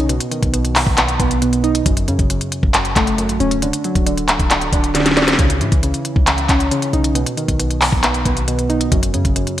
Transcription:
0.00 0.19 B1 loud
0.00 0.11 C#3 loud
0.00 0.11 E3 medium
0.00 0.12 C#4 medium
0.00 0.11 D#4 medium
0.09 0.52 B2 medium
0.09 closed hi-hat medium
0.20 closed hi-hat medium
0.31 1.42 D#3 medium
0.31 closed hi-hat medium
0.43 0.85 B1 loud
0.43 kick medium
0.43 closed hi-hat medium
0.53 0.96 B2 medium
0.53 closed hi-hat medium
0.65 closed hi-hat medium
0.76 clap loud
0.76 open hi-hat medium
0.87 1.18 B1 loud
0.87 kick loud
0.97 1.41 B2 medium
0.97 clap loud
0.97 closed hi-hat medium
1.08 closed hi-hat medium
1.20 1.83 B1 loud
1.20 1.86 B3 medium
1.20 kick loud
1.20 closed hi-hat medium
1.31 closed hi-hat medium
1.42 1.86 B2 medium
1.42 closed hi-hat medium
1.53 closed hi-hat medium
1.64 1.86 D#4 medium
1.64 closed hi-hat soft
1.75 closed hi-hat medium
1.86 2.09 F#1 loud
1.86 2.29 F#2 medium
1.86 kick loud
1.86 closed hi-hat medium
1.97 closed hi-hat medium
2.08 2.18 F#2 loud
2.08 3.18 C#3 medium
2.08 closed hi-hat medium
2.19 2.40 F#1 loud
2.19 kick medium
2.19 closed hi-hat medium
2.30 2.73 F#2 medium
2.30 closed hi-hat medium
2.41 closed hi-hat medium
2.52 closed hi-hat medium
2.63 2.95 F#1 loud
2.63 kick loud
2.74 3.17 F#2 medium
2.74 clap loud
2.74 closed hi-hat medium
2.85 closed hi-hat medium
2.96 3.31 F#1 loud
2.96 3.62 A3 medium
2.96 kick loud
2.96 clap loud
2.96 closed hi-hat medium
3.07 closed hi-hat medium
3.18 3.62 F#2 medium
3.18 closed hi-hat medium
3.29 3.40 A1 loud
3.29 closed hi-hat medium
3.40 3.72 D1 loud
3.40 3.62 C#4 medium
3.40 closed hi-hat soft
3.51 closed hi-hat medium
3.62 4.05 D3 medium
3.62 closed hi-hat medium
3.73 closed hi-hat medium
3.84 4.95 F#3 medium
3.84 closed hi-hat medium
3.95 4.38 D1 loud
3.95 kick medium
3.95 closed hi-hat medium
4.07 4.49 D3 medium
4.07 closed hi-hat medium
4.18 closed hi-hat medium
4.28 clap loud
4.28 closed hi-hat medium
4.28 open hi-hat medium
4.39 4.71 D1 loud
4.39 kick loud
4.39 closed hi-hat soft
4.51 4.94 D3 medium
4.51 clap loud
4.51 closed hi-hat medium
4.61 closed hi-hat medium
4.73 5.36 D1 loud
4.73 5.39 D4 medium
4.73 kick loud
4.73 closed hi-hat medium
4.84 closed hi-hat medium
4.95 5.39 D3 loud
4.95 snare medium
4.95 closed hi-hat medium
5.00 snare medium
5.06 snare medium
5.06 closed hi-hat medium
5.11 snare medium
5.17 5.39 D5 medium
5.17 snare medium
5.17 closed hi-hat soft
5.22 snare medium
5.28 snare loud
5.28 closed hi-hat medium
5.33 snare loud
5.39 5.62 C#2 loud
5.39 5.82 C#3 medium
5.39 kick loud
5.39 closed hi-hat medium
5.50 closed hi-hat medium
5.61 5.71 G#2 loud
5.61 6.71 E3 medium
5.61 closed hi-hat medium
5.72 5.93 C#2 loud
5.72 kick medium
5.72 closed hi-hat soft
5.83 6.26 C#3 medium
5.83 closed hi-hat medium
5.94 closed hi-hat medium
6.05 closed hi-hat medium
6.16 6.48 C#2 loud
6.16 kick medium
6.27 6.70 C#3 medium
6.27 clap loud
6.27 closed hi-hat medium
6.38 closed hi-hat medium
6.49 6.70 C#2 loud
6.49 7.15 C#4 medium
6.49 kick loud
6.49 clap loud
6.49 closed hi-hat medium
6.60 closed hi-hat medium
6.71 7.15 C#3 medium
6.71 closed hi-hat medium
6.82 closed hi-hat medium
6.93 7.25 B1 loud
6.93 7.15 D#4 medium
6.93 closed hi-hat soft
7.04 closed hi-hat medium
7.15 7.58 B2 medium
7.15 closed hi-hat medium
7.26 closed hi-hat medium
7.37 8.48 D#3 medium
7.37 closed hi-hat medium
7.48 7.91 B1 loud
7.48 kick medium
7.48 closed hi-hat medium
7.59 8.02 B2 medium
7.59 closed hi-hat medium
7.71 closed hi-hat medium
7.81 clap medium
7.81 open hi-hat medium
7.92 8.24 B1 loud
7.92 kick loud
8.03 8.46 B2 medium
8.03 clap loud
8.03 closed hi-hat medium
8.14 closed hi-hat medium
8.25 8.89 B1 loud
8.25 8.92 B3 medium
8.25 kick loud
8.25 closed hi-hat medium
8.37 closed hi-hat medium
8.48 8.92 B2 medium
8.48 closed hi-hat medium
8.59 closed hi-hat medium
8.69 8.92 D#4 medium
8.69 closed hi-hat soft
8.81 closed hi-hat medium
8.91 9.15 F#1 loud
8.91 9.34 F#2 medium
8.91 kick loud
8.91 closed hi-hat medium
9.03 closed hi-hat medium
9.14 9.24 F#2 loud
9.14 9.60 C#3 medium
9.14 closed hi-hat medium
9.25 9.46 F#1 loud
9.25 kick medium
9.25 closed hi-hat medium
9.36 9.60 F#2 medium
9.36 closed hi-hat medium
9.47 closed hi-hat medium

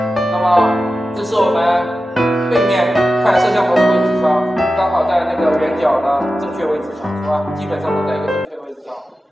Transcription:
0.00 2.13 A2 medium
0.00 0.55 C5 medium
0.00 0.18 E5 medium
0.16 0.54 D5 medium
0.57 1.35 A3 soft
0.57 1.35 C4 medium
0.57 1.73 E4 soft
0.57 1.73 C5 medium
1.38 2.15 A3 soft
1.38 2.15 C4 medium
2.16 2.94 B2 medium
2.16 2.93 E4 medium
2.16 2.57 B4 medium
2.56 2.97 D5 medium
2.95 4.53 B2 medium
2.95 4.13 F#4 medium
2.95 3.37 D#5 medium
3.36 3.77 F#5 medium
3.76 4.54 F#3 soft
3.76 4.54 B3 soft
3.76 4.54 D#4 soft
3.76 4.59 D#5 medium
4.56 7.00 E2 medium
4.56 6.16 G4 soft
4.56 6.16 E5 medium
5.38 6.17 G3 soft
5.38 6.17 D4 soft
5.38 6.17 E4 soft
6.19 7.01 G3 soft
6.19 7.02 D4 soft
6.19 7.02 E4 soft
7.04 8.45 G2 soft
7.48 8.45 D3 soft
7.87 8.45 G3 soft
7.87 8.26 A4 medium
8.28 8.45 C5 medium

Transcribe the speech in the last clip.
那么这是我们背面看摄像头的位置上，刚好在那个圆角的正确位置上，是吧？基本上都在一个正确位置上。